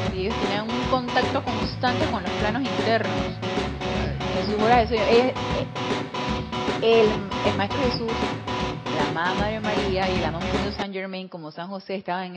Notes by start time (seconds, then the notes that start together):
0.05 D2, kick, snare, ride
0.30 D3 C4 F#4 B4, ride
0.43 F#2, snare, ride
0.69 F#2 D3 C4 F#4 B4, snare, ride
0.82 F#2, kick, ride
1.08 F#2 D3 C4 F#4 B4, ride
1.22 G2, snare, ride
1.47 G2 D3 C4 F#4 B4, ride
1.61 A1, kick, snare, ride
1.86 A1 A2 G3 C#4 F#4, ride
2.00 E2, snare, ride
2.26 E2 A2 G3 C#4 F#4, snare, ride
2.39 F#2, kick, ride
2.65 A2 G3 C#4 F#4, ride
2.78 A2, snare, ride
3.04 A2 G3 C#4 F#4, snare, ride
3.17 A1, kick, ride
3.43 A2 G3 C#4 F#4, ride
3.56 C#2, snare, ride
3.81 C#2 A2 G3 C#4 F#4, ride
3.95 C#2, kick, ride
4.19 C#2 A2 G3 C#4 F#4, ride
4.32 D2, snare
4.48 snare
4.58 C#2 A2 G3 C#4 F#4, snare
4.72 D2, kick, ride
4.97 D2 D3 C4 F#4 B4, ride
5.10 A2, snare, ride
5.36 A2 D3 C4 F#4 B4, ride
5.50 B2, kick, snare, ride
5.76 D3 C4 F#4 B4, ride
5.89 D3, snare, ride
6.14 D3 C4 F#4 B4, snare, ride
6.28 D2, kick, ride
6.53 D3 C4 F#4 B4, ride
6.66 F#2, snare, ride
6.92 F#2 D3 C4 F#4 B4, snare, ride
7.06 F#2, kick, ride
7.31 F#2 D3 C4 F#4 B4, ride
7.44 G2, snare, ride
7.70 G2 D3 C4 F#4 B4, ride
7.83 D2, kick, snare, ride
8.08 D2 D3 C4 F#4 B4, ride
8.22 A2, snare, ride
8.47 A2 D3 C4 F#4 B4, snare, ride
8.60 B2, kick, snare, ride
8.86 D3 C4 F#4 B4, ride
8.99 D3, snare, ride
9.25 D3 C4 F#4 B4, ride
9.38 A1, kick, ride
9.64 A2 G3 C#4 F#4, ride
9.76 C#2, snare, ride
10.02 C#2 A2 G3 C#4 F#4, ride
10.15 C#2, kick, snare, ride
10.41 C#2 A2 G3 C#4 F#4, ride
10.54 D2, snare, ride
10.79 F#4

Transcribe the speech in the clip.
Sí, ellos tenían un contacto constante con los planos internos. en sus horas de sueño. En sus horas de sueño. Eh, el, el Maestro Jesús, la amada Madre María y el amado Maestro San Germain, como San José, estaban en